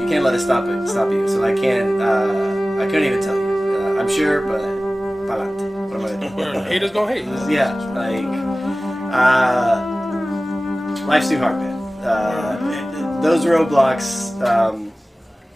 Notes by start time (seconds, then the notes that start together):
Already playing: G3 F4
0.88 A4
0.92 G4
7.17 G3 A#3
7.94 C4
8.69 D4
9.15 E4
10.13 D4
11.10 C4
12.07 A#3
12.54 D4
12.92 D4
12.99 C4
13.47 A#3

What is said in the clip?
You can't let it stop it stop you. So I can't. Uh, I couldn't even tell you. Uh, I'm sure, but pa'lante. What am I? Where Gonna haters gonna hate. yeah, like uh, life's too hard, man. Uh, it- it- those roadblocks. Um,